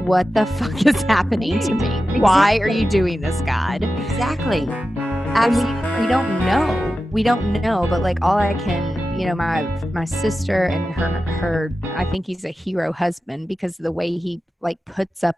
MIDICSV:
0, 0, Header, 1, 9, 480
1, 0, Start_track
1, 0, Tempo, 574163
1, 1501, Time_signature, 4, 2, 24, 8
1, 10157, End_track
2, 0, Start_track
2, 0, Title_t, "Clean electric guitar"
2, 0, Program_c, 0, 27
2, 294, Note_on_c, 0, 61, 65
2, 298, Note_on_c, 0, 64, 73
2, 302, Note_on_c, 0, 69, 77
2, 447, Note_off_c, 0, 61, 0
2, 449, Note_off_c, 0, 64, 0
2, 451, Note_off_c, 0, 69, 0
2, 777, Note_on_c, 0, 61, 71
2, 787, Note_on_c, 0, 69, 76
2, 929, Note_off_c, 0, 61, 0
2, 934, Note_off_c, 0, 69, 0
2, 1258, Note_on_c, 0, 61, 77
2, 1263, Note_on_c, 0, 64, 74
2, 1269, Note_on_c, 0, 69, 80
2, 1375, Note_off_c, 0, 69, 0
2, 1385, Note_off_c, 0, 64, 0
2, 1385, Note_on_c, 0, 69, 66
2, 1388, Note_off_c, 0, 61, 0
2, 1395, Note_on_c, 0, 64, 47
2, 1500, Note_off_c, 0, 69, 0
2, 1500, Note_on_c, 0, 54, 82
2, 1503, Note_off_c, 0, 64, 0
2, 1504, Note_on_c, 0, 59, 88
2, 1506, Note_on_c, 0, 63, 89
2, 1506, Note_on_c, 0, 68, 97
2, 1651, Note_off_c, 0, 54, 0
2, 1653, Note_off_c, 0, 59, 0
2, 1654, Note_off_c, 0, 63, 0
2, 1655, Note_off_c, 0, 68, 0
2, 1738, Note_on_c, 0, 54, 72
2, 1744, Note_on_c, 0, 59, 76
2, 1746, Note_on_c, 0, 63, 76
2, 1751, Note_on_c, 0, 68, 83
2, 1891, Note_off_c, 0, 54, 0
2, 1893, Note_off_c, 0, 59, 0
2, 1894, Note_off_c, 0, 63, 0
2, 1897, Note_off_c, 0, 68, 0
2, 2221, Note_on_c, 0, 54, 70
2, 2224, Note_on_c, 0, 59, 75
2, 2229, Note_on_c, 0, 63, 70
2, 2343, Note_off_c, 0, 63, 0
2, 2346, Note_off_c, 0, 59, 0
2, 2349, Note_on_c, 0, 68, 56
2, 2350, Note_off_c, 0, 54, 0
2, 2353, Note_on_c, 0, 63, 55
2, 2356, Note_on_c, 0, 59, 47
2, 2488, Note_off_c, 0, 68, 0
2, 2490, Note_off_c, 0, 63, 0
2, 2492, Note_off_c, 0, 59, 0
2, 2704, Note_on_c, 0, 54, 66
2, 2709, Note_on_c, 0, 59, 73
2, 2713, Note_on_c, 0, 63, 71
2, 2716, Note_on_c, 0, 68, 71
2, 2854, Note_off_c, 0, 54, 0
2, 2857, Note_off_c, 0, 59, 0
2, 2859, Note_off_c, 0, 63, 0
2, 2860, Note_off_c, 0, 68, 0
2, 3190, Note_on_c, 0, 54, 74
2, 3193, Note_on_c, 0, 59, 72
2, 3197, Note_on_c, 0, 63, 74
2, 3200, Note_on_c, 0, 68, 79
2, 3301, Note_off_c, 0, 68, 0
2, 3309, Note_off_c, 0, 63, 0
2, 3311, Note_on_c, 0, 68, 58
2, 3313, Note_off_c, 0, 59, 0
2, 3315, Note_off_c, 0, 54, 0
2, 3319, Note_on_c, 0, 63, 50
2, 3323, Note_on_c, 0, 59, 47
2, 3420, Note_off_c, 0, 59, 0
2, 3423, Note_off_c, 0, 63, 0
2, 3423, Note_on_c, 0, 61, 93
2, 3424, Note_off_c, 0, 68, 0
2, 3429, Note_on_c, 0, 69, 87
2, 3574, Note_off_c, 0, 61, 0
2, 3577, Note_off_c, 0, 69, 0
2, 3665, Note_on_c, 0, 61, 71
2, 3672, Note_on_c, 0, 64, 70
2, 3676, Note_on_c, 0, 69, 79
2, 3816, Note_off_c, 0, 61, 0
2, 3819, Note_off_c, 0, 64, 0
2, 3821, Note_off_c, 0, 69, 0
2, 4146, Note_on_c, 0, 61, 57
2, 4154, Note_on_c, 0, 64, 59
2, 4296, Note_off_c, 0, 61, 0
2, 4300, Note_off_c, 0, 64, 0
2, 4628, Note_on_c, 0, 61, 61
2, 4637, Note_on_c, 0, 69, 69
2, 4777, Note_off_c, 0, 61, 0
2, 4782, Note_off_c, 0, 69, 0
2, 5110, Note_on_c, 0, 61, 63
2, 5115, Note_on_c, 0, 64, 64
2, 5119, Note_on_c, 0, 69, 65
2, 5225, Note_off_c, 0, 69, 0
2, 5234, Note_off_c, 0, 64, 0
2, 5235, Note_on_c, 0, 69, 50
2, 5236, Note_off_c, 0, 61, 0
2, 5244, Note_on_c, 0, 64, 42
2, 5343, Note_on_c, 0, 54, 72
2, 5344, Note_off_c, 0, 64, 0
2, 5347, Note_off_c, 0, 69, 0
2, 5348, Note_on_c, 0, 59, 87
2, 5348, Note_on_c, 0, 63, 91
2, 5353, Note_on_c, 0, 68, 86
2, 5495, Note_off_c, 0, 54, 0
2, 5497, Note_off_c, 0, 59, 0
2, 5497, Note_off_c, 0, 63, 0
2, 5500, Note_off_c, 0, 68, 0
2, 5587, Note_on_c, 0, 54, 65
2, 5589, Note_on_c, 0, 59, 68
2, 5592, Note_on_c, 0, 63, 70
2, 5597, Note_on_c, 0, 68, 78
2, 5737, Note_off_c, 0, 54, 0
2, 5738, Note_off_c, 0, 59, 0
2, 5739, Note_off_c, 0, 63, 0
2, 5742, Note_off_c, 0, 68, 0
2, 6063, Note_on_c, 0, 54, 66
2, 6066, Note_on_c, 0, 59, 76
2, 6071, Note_on_c, 0, 63, 71
2, 6074, Note_on_c, 0, 68, 79
2, 6181, Note_off_c, 0, 68, 0
2, 6184, Note_off_c, 0, 63, 0
2, 6188, Note_off_c, 0, 59, 0
2, 6191, Note_on_c, 0, 68, 52
2, 6192, Note_off_c, 0, 54, 0
2, 6194, Note_on_c, 0, 63, 51
2, 6199, Note_on_c, 0, 59, 49
2, 6330, Note_off_c, 0, 68, 0
2, 6332, Note_off_c, 0, 63, 0
2, 6334, Note_off_c, 0, 59, 0
2, 6538, Note_on_c, 0, 54, 65
2, 6543, Note_on_c, 0, 59, 75
2, 6546, Note_on_c, 0, 63, 74
2, 6548, Note_on_c, 0, 68, 80
2, 6692, Note_off_c, 0, 54, 0
2, 6694, Note_off_c, 0, 59, 0
2, 6696, Note_off_c, 0, 63, 0
2, 6697, Note_off_c, 0, 68, 0
2, 7013, Note_on_c, 0, 54, 78
2, 7018, Note_on_c, 0, 59, 76
2, 7024, Note_on_c, 0, 63, 76
2, 7025, Note_on_c, 0, 68, 84
2, 7136, Note_off_c, 0, 68, 0
2, 7141, Note_off_c, 0, 63, 0
2, 7146, Note_off_c, 0, 59, 0
2, 7146, Note_on_c, 0, 68, 59
2, 7147, Note_off_c, 0, 54, 0
2, 7151, Note_on_c, 0, 63, 52
2, 7156, Note_on_c, 0, 59, 54
2, 7255, Note_off_c, 0, 59, 0
2, 7258, Note_on_c, 0, 61, 83
2, 7260, Note_off_c, 0, 63, 0
2, 7261, Note_off_c, 0, 68, 0
2, 7263, Note_on_c, 0, 64, 89
2, 7267, Note_on_c, 0, 69, 101
2, 7412, Note_off_c, 0, 61, 0
2, 7414, Note_off_c, 0, 64, 0
2, 7416, Note_off_c, 0, 69, 0
2, 7499, Note_on_c, 0, 61, 73
2, 7510, Note_on_c, 0, 69, 75
2, 7652, Note_off_c, 0, 61, 0
2, 7657, Note_off_c, 0, 69, 0
2, 7976, Note_on_c, 0, 61, 67
2, 7982, Note_on_c, 0, 64, 76
2, 7986, Note_on_c, 0, 69, 76
2, 8130, Note_off_c, 0, 61, 0
2, 8133, Note_off_c, 0, 64, 0
2, 8135, Note_off_c, 0, 69, 0
2, 8457, Note_on_c, 0, 61, 67
2, 8464, Note_on_c, 0, 64, 71
2, 8469, Note_on_c, 0, 69, 78
2, 8609, Note_off_c, 0, 61, 0
2, 8613, Note_off_c, 0, 64, 0
2, 8616, Note_off_c, 0, 69, 0
2, 8937, Note_on_c, 0, 61, 69
2, 8945, Note_on_c, 0, 64, 80
2, 8948, Note_on_c, 0, 69, 81
2, 9065, Note_off_c, 0, 64, 0
2, 9066, Note_off_c, 0, 61, 0
2, 9072, Note_off_c, 0, 69, 0
2, 9075, Note_on_c, 0, 64, 48
2, 9178, Note_on_c, 0, 54, 89
2, 9179, Note_off_c, 0, 64, 0
2, 9179, Note_on_c, 0, 59, 95
2, 9183, Note_on_c, 0, 68, 96
2, 9329, Note_off_c, 0, 54, 0
2, 9329, Note_off_c, 0, 59, 0
2, 9331, Note_off_c, 0, 68, 0
2, 9416, Note_on_c, 0, 54, 74
2, 9421, Note_on_c, 0, 59, 69
2, 9424, Note_on_c, 0, 63, 73
2, 9427, Note_on_c, 0, 68, 80
2, 9568, Note_off_c, 0, 54, 0
2, 9570, Note_off_c, 0, 59, 0
2, 9571, Note_off_c, 0, 63, 0
2, 9573, Note_off_c, 0, 68, 0
2, 9895, Note_on_c, 0, 59, 64
2, 9900, Note_on_c, 0, 63, 79
2, 9902, Note_on_c, 0, 68, 78
2, 10013, Note_off_c, 0, 68, 0
2, 10017, Note_off_c, 0, 63, 0
2, 10023, Note_on_c, 0, 68, 62
2, 10024, Note_off_c, 0, 59, 0
2, 10027, Note_on_c, 0, 63, 50
2, 10032, Note_on_c, 0, 59, 47
2, 10157, Note_off_c, 0, 59, 0
2, 10157, Note_off_c, 0, 63, 0
2, 10157, Note_off_c, 0, 68, 0
2, 10157, End_track
3, 0, Start_track
3, 0, Title_t, "Trombone"
3, 0, Program_c, 1, 57
3, 3919, Note_on_c, 1, 59, 81
3, 4024, Note_off_c, 1, 59, 0
3, 4155, Note_on_c, 1, 61, 83
3, 4374, Note_off_c, 1, 61, 0
3, 4389, Note_on_c, 1, 61, 90
3, 4834, Note_off_c, 1, 61, 0
3, 4869, Note_on_c, 1, 64, 103
3, 5314, Note_off_c, 1, 64, 0
3, 5347, Note_on_c, 1, 66, 108
3, 5793, Note_off_c, 1, 66, 0
3, 10157, End_track
4, 0, Start_track
4, 0, Title_t, "Trumpet"
4, 0, Program_c, 2, 56
4, 3932, Note_on_c, 2, 54, 70
4, 4034, Note_off_c, 2, 54, 0
4, 4161, Note_on_c, 2, 57, 68
4, 4377, Note_off_c, 2, 57, 0
4, 4414, Note_on_c, 2, 57, 84
4, 4848, Note_off_c, 2, 57, 0
4, 4879, Note_on_c, 2, 61, 88
4, 5319, Note_off_c, 2, 61, 0
4, 5368, Note_on_c, 2, 63, 88
4, 5804, Note_off_c, 2, 63, 0
4, 10157, End_track
5, 0, Start_track
5, 0, Title_t, "Clean electric guitar"
5, 0, Program_c, 3, 27
5, 57, Note_on_c, 3, 51, 85
5, 239, Note_off_c, 3, 51, 0
5, 300, Note_on_c, 3, 49, 82
5, 481, Note_off_c, 3, 49, 0
5, 543, Note_on_c, 3, 51, 91
5, 638, Note_off_c, 3, 51, 0
5, 674, Note_on_c, 3, 52, 74
5, 853, Note_off_c, 3, 52, 0
5, 912, Note_on_c, 3, 49, 71
5, 1092, Note_off_c, 3, 49, 0
5, 1147, Note_on_c, 3, 52, 76
5, 1329, Note_off_c, 3, 52, 0
5, 1398, Note_on_c, 3, 49, 77
5, 1479, Note_off_c, 3, 49, 0
5, 1504, Note_on_c, 3, 47, 98
5, 1684, Note_off_c, 3, 47, 0
5, 1741, Note_on_c, 3, 52, 76
5, 1922, Note_off_c, 3, 52, 0
5, 1985, Note_on_c, 3, 51, 85
5, 2165, Note_off_c, 3, 51, 0
5, 2217, Note_on_c, 3, 51, 78
5, 2400, Note_off_c, 3, 51, 0
5, 2457, Note_on_c, 3, 51, 90
5, 2556, Note_off_c, 3, 51, 0
5, 2589, Note_on_c, 3, 52, 71
5, 2771, Note_off_c, 3, 52, 0
5, 2837, Note_on_c, 3, 49, 72
5, 3016, Note_off_c, 3, 49, 0
5, 3077, Note_on_c, 3, 54, 71
5, 3256, Note_off_c, 3, 54, 0
5, 3321, Note_on_c, 3, 49, 76
5, 3403, Note_off_c, 3, 49, 0
5, 3428, Note_on_c, 3, 49, 94
5, 3608, Note_off_c, 3, 49, 0
5, 3671, Note_on_c, 3, 52, 79
5, 3850, Note_off_c, 3, 52, 0
5, 3910, Note_on_c, 3, 51, 89
5, 4089, Note_off_c, 3, 51, 0
5, 4151, Note_on_c, 3, 49, 79
5, 4330, Note_off_c, 3, 49, 0
5, 4389, Note_on_c, 3, 51, 87
5, 4484, Note_off_c, 3, 51, 0
5, 4518, Note_on_c, 3, 52, 71
5, 4697, Note_off_c, 3, 52, 0
5, 4755, Note_on_c, 3, 49, 70
5, 4935, Note_off_c, 3, 49, 0
5, 5241, Note_on_c, 3, 49, 73
5, 5322, Note_off_c, 3, 49, 0
5, 5346, Note_on_c, 3, 47, 96
5, 5527, Note_off_c, 3, 47, 0
5, 5593, Note_on_c, 3, 52, 82
5, 5771, Note_off_c, 3, 52, 0
5, 5830, Note_on_c, 3, 51, 90
5, 6009, Note_off_c, 3, 51, 0
5, 6065, Note_on_c, 3, 49, 83
5, 6246, Note_off_c, 3, 49, 0
5, 6307, Note_on_c, 3, 51, 93
5, 6403, Note_off_c, 3, 51, 0
5, 6433, Note_on_c, 3, 52, 72
5, 6613, Note_off_c, 3, 52, 0
5, 6667, Note_on_c, 3, 49, 75
5, 6850, Note_off_c, 3, 49, 0
5, 6907, Note_on_c, 3, 52, 73
5, 7090, Note_off_c, 3, 52, 0
5, 7146, Note_on_c, 3, 49, 74
5, 7233, Note_off_c, 3, 49, 0
5, 7254, Note_on_c, 3, 49, 89
5, 7438, Note_off_c, 3, 49, 0
5, 7489, Note_on_c, 3, 52, 83
5, 7675, Note_off_c, 3, 52, 0
5, 7730, Note_on_c, 3, 51, 89
5, 7915, Note_off_c, 3, 51, 0
5, 7973, Note_on_c, 3, 45, 81
5, 8157, Note_off_c, 3, 45, 0
5, 8214, Note_on_c, 3, 51, 91
5, 8313, Note_off_c, 3, 51, 0
5, 8341, Note_on_c, 3, 52, 74
5, 8524, Note_off_c, 3, 52, 0
5, 8583, Note_on_c, 3, 49, 78
5, 8766, Note_off_c, 3, 49, 0
5, 8822, Note_on_c, 3, 52, 74
5, 9005, Note_off_c, 3, 52, 0
5, 9174, Note_on_c, 3, 47, 99
5, 9356, Note_off_c, 3, 47, 0
5, 9418, Note_on_c, 3, 52, 80
5, 9598, Note_off_c, 3, 52, 0
5, 9648, Note_on_c, 3, 51, 87
5, 9832, Note_off_c, 3, 51, 0
5, 9892, Note_on_c, 3, 49, 79
5, 10074, Note_off_c, 3, 49, 0
5, 10130, Note_on_c, 3, 51, 86
5, 10157, Note_off_c, 3, 51, 0
5, 10157, End_track
6, 0, Start_track
6, 0, Title_t, "Baritone saxophone"
6, 0, Program_c, 4, 67
6, 3920, Note_on_c, 4, 47, 67
6, 4025, Note_off_c, 4, 47, 0
6, 4165, Note_on_c, 4, 49, 73
6, 4379, Note_off_c, 4, 49, 0
6, 4392, Note_on_c, 4, 49, 84
6, 4836, Note_off_c, 4, 49, 0
6, 4873, Note_on_c, 4, 52, 89
6, 5316, Note_off_c, 4, 52, 0
6, 5353, Note_on_c, 4, 54, 89
6, 5796, Note_off_c, 4, 54, 0
6, 10157, End_track
7, 0, Start_track
7, 0, Title_t, "Fingered electric bass"
7, 0, Program_c, 5, 33
7, 183, Note_on_c, 5, 33, 86
7, 286, Note_off_c, 5, 33, 0
7, 421, Note_on_c, 5, 30, 92
7, 639, Note_off_c, 5, 30, 0
7, 775, Note_on_c, 5, 30, 95
7, 993, Note_off_c, 5, 30, 0
7, 1021, Note_on_c, 5, 42, 98
7, 1135, Note_off_c, 5, 42, 0
7, 1259, Note_on_c, 5, 42, 94
7, 1374, Note_off_c, 5, 42, 0
7, 1495, Note_on_c, 5, 28, 105
7, 1828, Note_off_c, 5, 28, 0
7, 1857, Note_on_c, 5, 32, 91
7, 1963, Note_off_c, 5, 32, 0
7, 2093, Note_on_c, 5, 32, 85
7, 2202, Note_off_c, 5, 32, 0
7, 2335, Note_on_c, 5, 28, 89
7, 2557, Note_off_c, 5, 28, 0
7, 2696, Note_on_c, 5, 28, 90
7, 2914, Note_off_c, 5, 28, 0
7, 2929, Note_on_c, 5, 40, 90
7, 3050, Note_off_c, 5, 40, 0
7, 3170, Note_on_c, 5, 40, 88
7, 3291, Note_off_c, 5, 40, 0
7, 3414, Note_on_c, 5, 30, 108
7, 3748, Note_off_c, 5, 30, 0
7, 3797, Note_on_c, 5, 33, 93
7, 3896, Note_off_c, 5, 33, 0
7, 4039, Note_on_c, 5, 33, 83
7, 4137, Note_off_c, 5, 33, 0
7, 4276, Note_on_c, 5, 30, 88
7, 4490, Note_off_c, 5, 30, 0
7, 4626, Note_on_c, 5, 30, 88
7, 4841, Note_off_c, 5, 30, 0
7, 4869, Note_on_c, 5, 42, 85
7, 4982, Note_off_c, 5, 42, 0
7, 5103, Note_on_c, 5, 42, 85
7, 5219, Note_off_c, 5, 42, 0
7, 5347, Note_on_c, 5, 28, 102
7, 5676, Note_off_c, 5, 28, 0
7, 5711, Note_on_c, 5, 32, 92
7, 5813, Note_off_c, 5, 32, 0
7, 5947, Note_on_c, 5, 32, 83
7, 6050, Note_off_c, 5, 32, 0
7, 6190, Note_on_c, 5, 28, 92
7, 6406, Note_off_c, 5, 28, 0
7, 6538, Note_on_c, 5, 28, 93
7, 6756, Note_off_c, 5, 28, 0
7, 6780, Note_on_c, 5, 40, 93
7, 6896, Note_off_c, 5, 40, 0
7, 7017, Note_on_c, 5, 40, 86
7, 7135, Note_off_c, 5, 40, 0
7, 7254, Note_on_c, 5, 30, 108
7, 7587, Note_off_c, 5, 30, 0
7, 7611, Note_on_c, 5, 33, 94
7, 7721, Note_off_c, 5, 33, 0
7, 7861, Note_on_c, 5, 33, 88
7, 7966, Note_off_c, 5, 33, 0
7, 8097, Note_on_c, 5, 30, 90
7, 8318, Note_off_c, 5, 30, 0
7, 8451, Note_on_c, 5, 30, 90
7, 8670, Note_off_c, 5, 30, 0
7, 8688, Note_on_c, 5, 42, 90
7, 8808, Note_off_c, 5, 42, 0
7, 8925, Note_on_c, 5, 42, 91
7, 9046, Note_off_c, 5, 42, 0
7, 9163, Note_on_c, 5, 28, 100
7, 9499, Note_off_c, 5, 28, 0
7, 9540, Note_on_c, 5, 32, 88
7, 9643, Note_off_c, 5, 32, 0
7, 9786, Note_on_c, 5, 32, 86
7, 9886, Note_off_c, 5, 32, 0
7, 10019, Note_on_c, 5, 28, 90
7, 10157, Note_off_c, 5, 28, 0
7, 10157, End_track
8, 0, Start_track
8, 0, Title_t, "Muted clean electric guitar strokes"
8, 3426, Note_on_c, 9, 29, 87
8, 3510, Note_off_c, 9, 29, 0
8, 7503, Note_on_c, 9, 29, 73
8, 7587, Note_off_c, 9, 29, 0
8, 9063, Note_on_c, 9, 29, 75
8, 9146, Note_off_c, 9, 29, 0
8, 9182, Note_on_c, 9, 29, 83
8, 9266, Note_off_c, 9, 29, 0
8, 9893, Note_on_c, 9, 29, 65
8, 9977, Note_off_c, 9, 29, 0
8, 10157, End_track
9, 0, Start_track
9, 0, Title_t, "Muted fingered electric bass strokes"
9, 656, Note_on_c, 9, 29, 38
9, 740, Note_off_c, 9, 29, 0
9, 1156, Note_on_c, 9, 29, 42
9, 1239, Note_off_c, 9, 29, 0
9, 2583, Note_on_c, 9, 29, 38
9, 2666, Note_off_c, 9, 29, 0
9, 3065, Note_on_c, 9, 29, 39
9, 3149, Note_off_c, 9, 29, 0
9, 4515, Note_on_c, 9, 29, 38
9, 4598, Note_off_c, 9, 29, 0
9, 4999, Note_on_c, 9, 29, 40
9, 5083, Note_off_c, 9, 29, 0
9, 6434, Note_on_c, 9, 29, 40
9, 6518, Note_off_c, 9, 29, 0
9, 6902, Note_on_c, 9, 29, 41
9, 6985, Note_off_c, 9, 29, 0
9, 8347, Note_on_c, 9, 29, 37
9, 8430, Note_off_c, 9, 29, 0
9, 8817, Note_on_c, 9, 29, 41
9, 8901, Note_off_c, 9, 29, 0
9, 10157, End_track
0, 0, End_of_file